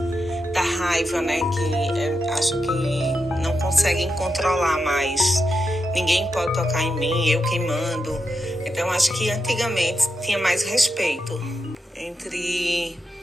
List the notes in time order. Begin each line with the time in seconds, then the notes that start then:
Already playing: F2 F4
0.13 A4
0.29 F5
0.44 A4
0.60 F4
0.77 E4
0.94 A4
1.09 F4
1.25 F5
1.41 G2
1.57 A#4
1.73 F5
1.89 F4
2.05 A#4
2.21 F5
2.37 A#4
2.52 F4
2.69 C3
2.84 D5
3.01 E5
3.15 E4
3.31 E2
3.46 D#5
3.61 G#5
3.78 G#4
3.94 D#5
4.09 G#5
4.25 D#5
4.41 G#4
4.57 F#4
4.74 D#5
4.89 G#4
5.05 G#5
5.20 F#2
5.36 E5
5.51 A5
5.67 A4
5.84 E5
5.99 A5
6.15 E5
6.33 A4
6.47 B2
6.64 D#5
6.80 B5
6.97 B4
7.12 A#2
7.28 C#5
7.44 C6
7.61 C5
7.77 C#5
7.93 C6
8.09 C#5
8.27 C5
8.44 A#4
8.60 C#5
8.78 C5
8.94 C6
9.11 B2
9.29 D#5
9.47 A#5
9.65 A#4
9.83 D#5
10.00 A#5
10.17 D#5
10.34 A#4
10.52 G#4
10.69 D#5
10.86 A#4
11.03 A#5
11.19 A#2
11.42 C#4
11.64 D#4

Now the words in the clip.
da raiva, né? Que é, acho que não conseguem controlar mais. Ninguém pode tocar em mim, eu quem mando. Então acho que antigamente tinha mais respeito entre